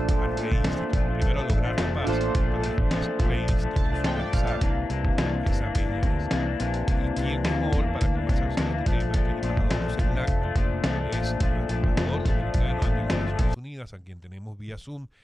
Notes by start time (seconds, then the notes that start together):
Already playing: A#1 D4 F4 A4 C5
0.09 A#2 F3 A3 D4, kick, closed hi-hat
0.37 A#2 F3 A3 D4, closed hi-hat
0.52 C2 F3 A3 D4, kick
0.64 A#2 F3 A3 D4, snare, closed hi-hat
0.93 A#1 A#2 F3 A3 D4, kick, closed hi-hat
1.08 F3 A3 D4
1.22 kick, closed hi-hat
1.36 F3 A3 D4
1.50 A1, kick, closed hi-hat
1.64 F3 A3 D4
1.78 F1 A#2 F3 A3 D4, snare, closed hi-hat
1.92 F3 A3 D4
2.04 A1 A#2 F3 D4 F4 A4, closed hi-hat
2.08 A3 D4 C5
2.21 closed hi-hat
2.35 A#1 A#2 F3 A3 D4, kick, closed hi-hat
2.63 A#2 F3 A3 D4, closed hi-hat
2.77 A1 F3 A3 D4, kick
2.91 A#2 F3 A3 D4, snare, closed hi-hat
3.19 A#1 A#2 F3 A3 D4, kick, snare, closed hi-hat
3.34 F3 A3 D4
3.48 kick, closed hi-hat
3.62 F3 A3 D4
3.76 C2 A5, kick, closed hi-hat
3.90 F3 A3 D4
4.04 A#2 F3 A3 D4 G5, snare, closed hi-hat
4.18 F3 A3 D4 D5
4.32 A#1 A#2 F3 A3 D4 F5, kick, closed hi-hat
4.47 A5, closed hi-hat
4.61 C2 C3 E3 A#3 D4, kick, closed hi-hat
4.89 C2 C3 E3 A#3 D4, closed hi-hat
5.05 kick
5.18 C2 C3 E3 A#3 D4, snare, closed hi-hat
5.46 G1 C3 E3 A#3 D4, kick, closed hi-hat
5.60 E3 A#3 D4
5.75 G1, kick, closed hi-hat
5.89 E3 A#3 D4
6.03 D2 C3 E3 A#3 D4, kick, closed hi-hat
6.31 C2 C3 E3 A#3 D4, snare, closed hi-hat
6.45 E3 A#3 D4
6.60 A#1 C3 E3 A#3 D4, closed hi-hat
6.74 closed hi-hat
6.88 C2 C3 E3 A#3 D4, kick, closed hi-hat
7.16 C2 C3 E3 A#3 D4, closed hi-hat
7.45 D2 C3 E3 A#3 D4, snare, closed hi-hat
7.73 E2 C3 E3 A#3 D4, kick, closed hi-hat
7.87 E3 A#3 D4
8.01 D2, kick, closed hi-hat
8.15 E3 A#3 D4
8.29 C2 C3 E3 A#3 D4, kick, closed hi-hat
8.57 D2 C3 E3 A#3 D4, snare, closed hi-hat
8.71 E3 A#3 D4
8.85 A#1 A#2 F3 A3 D4, kick, closed hi-hat
9.00 closed hi-hat
9.14 A#2 F3 A3 D4, kick, closed hi-hat
9.42 A#1 A#2 F3 A3 D4, closed hi-hat
9.57 kick
9.70 A#1 A#2 F3 A3 D4, snare, closed hi-hat
9.99 A#1 A#2 F3 A3 D4, kick, closed hi-hat
10.14 F3 A3 D4
10.27 F1, kick, closed hi-hat
10.41 F3 A3 D4
10.55 F1 A#2 F3 A3 D4, kick, closed hi-hat
10.84 C2 A#2 F3 A3 D4, snare, closed hi-hat
10.98 F3 A3 D4
11.12 A1 A#2 F3 A3 D4, closed hi-hat
11.26 closed hi-hat
11.40 A#1 A#2 F3 A3 D4, kick, closed hi-hat
11.69 A#1 A#2 F3 A3 D4, closed hi-hat
11.84 kick
11.97 F1 A#2 F3 A3 D4, snare, closed hi-hat
12.25 A1 A#2 F3 A3 D4, kick, snare, closed hi-hat
12.40 F3 A3 D4
12.54 A#1, kick, closed hi-hat
12.68 F3 A3 D4
12.82 A1 A#2 F3 A3 D4, kick, closed hi-hat
13.10 G1 A#2 F3 A3 D4, snare, closed hi-hat
13.24 F3 A3 D4
13.39 A#1 A#2 F3 A3 D4, kick, closed hi-hat